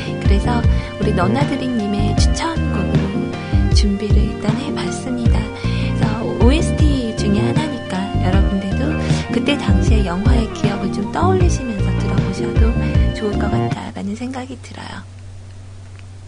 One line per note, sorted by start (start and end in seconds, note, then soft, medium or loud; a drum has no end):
0.00 3.68 G4 medium
0.00 0.25 C5 medium
0.00 2.15 D5 medium
0.00 3.68 C6 medium
0.05 0.97 D3 medium
0.05 0.97 G3 medium
0.05 0.98 A#3 medium
0.05 0.98 C4 medium
0.05 0.99 F4 medium
0.25 0.83 A#3 medium
0.25 0.83 C4 medium
0.25 0.83 D4 medium
0.25 0.84 A4 loud
0.25 0.62 D5 loud
0.25 kick loud
0.25 closed hi-hat medium
0.45 0.58 D2 medium
0.64 0.77 A#1 loud
0.64 1.02 D5 loud
0.64 kick loud
0.64 closed hi-hat medium
1.01 1.16 D2 medium
1.01 2.15 D3 medium
1.01 2.15 G3 medium
1.01 2.16 A#3 medium
1.01 2.16 C4 medium
1.01 2.16 F4 medium
1.01 1.40 C5 medium
1.01 closed hi-hat medium
1.22 1.35 A#2 loud
1.40 1.60 A#3 medium
1.40 1.60 C4 medium
1.40 1.60 D4 medium
1.40 1.61 G4 loud
1.40 1.76 D5 loud
1.40 snare loud
1.40 closed hi-hat medium
1.79 2.19 F5 loud
1.79 muted clean electric guitar stroke soft
1.79 closed hi-hat medium
1.99 2.12 G1 loud
2.17 2.31 D#2 loud
2.17 2.46 C4 loud
2.17 2.47 D#4 loud
2.17 2.47 F4 loud
2.17 2.47 G4 loud
2.17 2.56 D5 loud
2.17 5.23 F5 medium
2.17 kick loud
2.17 closed hi-hat medium
2.56 3.04 D#2 loud
2.56 2.92 C5 loud
2.56 closed hi-hat medium
2.75 3.04 C4 medium
2.75 3.04 D#4 medium
2.75 3.05 F4 medium
2.75 3.05 G4 medium
2.95 3.33 A#4 loud
2.95 snare loud
2.95 closed hi-hat medium
3.14 3.69 D#3 medium
3.14 3.69 G3 medium
3.14 3.69 A#3 medium
3.14 3.70 C4 medium
3.14 3.70 F4 loud
3.32 3.71 C4 medium
3.32 3.72 D#4 medium
3.32 3.72 F4 medium
3.32 4.45 G4 medium
3.32 3.72 G4 loud
3.32 closed hi-hat medium
3.53 3.66 G2 medium
3.53 kick medium
3.71 5.24 A#4 medium
3.71 5.24 D6 medium
3.71 kick loud
3.71 closed hi-hat medium
4.10 4.23 C2 medium
4.10 4.63 D#3 medium
4.10 4.63 G3 medium
4.10 4.63 A#3 medium
4.10 4.64 D4 medium
4.10 4.64 F4 medium
4.10 kick loud
4.10 closed hi-hat medium
4.48 4.68 D4 medium
4.48 4.68 D#4 medium
4.48 4.68 F4 medium
4.48 4.68 A#4 loud
4.48 4.84 G5 medium
4.48 snare loud
4.48 closed hi-hat medium
4.67 5.23 D#3 medium
4.67 5.23 G3 medium
4.67 5.23 A#3 medium
4.67 5.24 F4 loud
4.67 5.23 D5 medium
4.87 5.23 F5 medium
4.87 muted clean electric guitar stroke soft
4.87 closed hi-hat medium
5.25 5.39 A#1 loud
5.25 5.54 C4 loud
5.25 5.54 D4 loud
5.25 5.55 G4 loud
5.25 9.83 G4 medium
5.25 5.66 A#4 medium
5.25 5.55 A#4 loud
5.25 8.30 D5 medium
5.25 9.83 C6 medium
5.25 kick loud
5.25 closed hi-hat medium
5.64 6.12 A#1 loud
5.64 6.41 C5 loud
5.64 closed hi-hat medium
5.83 6.12 C4 medium
5.83 6.12 D4 medium
5.83 6.12 G4 medium
5.83 6.13 A#4 loud
6.02 snare loud
6.02 closed hi-hat medium
6.20 7.13 D3 medium
6.20 7.13 G3 medium
6.20 7.13 A#3 medium
6.20 7.14 C4 medium
6.20 7.14 F4 loud
6.40 6.98 C4 medium
6.40 6.99 D4 medium
6.40 6.99 G4 medium
6.40 6.99 A#4 loud
6.40 6.77 D5 loud
6.40 kick loud
6.40 closed hi-hat medium
6.60 6.73 D2 medium
6.79 6.93 A#1 loud
6.79 7.18 D5 loud
6.79 kick loud
6.79 closed hi-hat medium
7.16 7.31 D2 medium
7.16 8.30 D3 medium
7.16 8.30 G3 medium
7.16 8.31 A#3 medium
7.16 8.31 C4 medium
7.16 8.32 F4 medium
7.16 7.56 C5 loud
7.16 closed hi-hat medium
7.37 7.50 A#2 loud
7.56 7.75 C4 medium
7.56 7.76 D4 medium
7.56 7.76 G4 medium
7.56 7.76 A#4 loud
7.56 7.96 D5 loud
7.56 snare loud
7.56 closed hi-hat medium
7.94 8.35 F5 loud
7.94 muted clean electric guitar stroke soft
7.94 closed hi-hat medium
8.14 8.27 G1 loud
8.32 8.46 D#2 loud
8.32 8.62 D#4 loud
8.32 8.62 F4 loud
8.32 8.62 G4 loud
8.32 8.63 C5 loud
8.32 8.69 D5 loud
8.32 9.86 F5 medium
8.32 kick loud
8.32 closed hi-hat medium
8.72 9.20 D#2 loud
8.72 9.08 C5 loud
8.72 closed hi-hat medium
8.90 9.19 D#4 medium
8.90 9.20 F4 medium
8.90 9.20 G4 medium
8.90 9.20 C5 medium
9.10 9.46 A#4 medium
9.10 snare loud
9.10 closed hi-hat medium
9.29 9.84 D#3 medium
9.29 9.85 G3 medium
9.29 9.85 A#3 medium
9.29 9.85 C4 medium
9.29 9.85 F4 loud
9.48 9.87 D#4 medium
9.48 9.87 F4 medium
9.48 9.87 G4 medium
9.48 10.60 G4 medium
9.48 9.87 C5 loud
9.48 closed hi-hat medium
9.68 9.81 G2 medium
9.68 kick medium
9.87 10.00 C3 medium
9.87 11.40 A#4 medium
9.87 11.40 F5 medium
9.87 11.40 D6 medium
9.87 kick loud
9.87 closed hi-hat medium
10.25 10.39 C3 loud
10.25 10.78 D#3 medium
10.25 10.79 G3 medium
10.25 10.79 A#3 medium
10.25 10.79 F4 medium
10.25 10.61 D#5 medium
10.25 kick loud
10.25 closed hi-hat medium
10.63 10.83 D#4 medium
10.63 10.83 F4 medium
10.63 10.83 A#4 medium
10.63 10.84 D5 loud
10.63 10.82 F5 medium
10.63 snare loud
10.63 closed hi-hat medium
10.83 11.38 D#3 medium
10.83 11.38 G3 medium
10.83 11.39 A#3 medium
10.83 11.39 F4 loud
10.83 11.01 G5 medium
11.02 11.38 A#5 medium
11.02 muted clean electric guitar stroke soft
11.02 closed hi-hat medium
11.22 11.35 G2 medium
11.40 11.54 A#1 loud
11.40 11.70 D4 loud
11.40 11.70 G4 loud
11.40 13.75 G4 medium
11.40 11.70 A#4 loud
11.40 11.79 C5 loud
11.40 11.70 C5 loud
11.40 13.75 D5 medium
11.40 13.75 C6 medium
11.40 kick loud
11.40 closed hi-hat medium
11.79 12.27 A#1 loud
11.79 12.55 A#4 medium
11.79 closed hi-hat medium
11.98 12.27 D4 medium
11.98 12.28 G4 medium
11.98 12.28 A#4 medium
11.98 12.28 C5 loud
12.18 snare loud
12.18 closed hi-hat medium
12.36 13.28 D3 medium
12.36 13.28 G3 medium
12.36 13.29 A#3 medium
12.36 13.29 C4 medium
12.36 13.29 F4 loud
12.56 13.14 D4 medium
12.56 13.14 G4 medium
12.56 13.14 A#4 medium
12.56 12.96 C5 medium
12.56 13.15 C5 loud
12.56 kick loud
12.56 closed hi-hat medium
12.76 12.89 D2 medium
12.94 13.08 A#1 medium
12.94 13.30 D5 loud
12.94 kick loud
12.94 closed hi-hat medium
13.31 13.46 D2 medium
13.31 13.75 D3 medium
13.31 13.75 G3 medium
13.31 13.75 A#3 medium
13.31 13.75 C4 medium
13.31 13.75 F4 medium
13.31 13.75 F5 loud
13.31 closed hi-hat medium
13.52 13.66 A#2 loud
13.71 13.75 D4 medium
13.71 13.75 G4 medium
13.71 13.75 A#4 medium
13.71 snare loud
13.71 closed hi-hat medium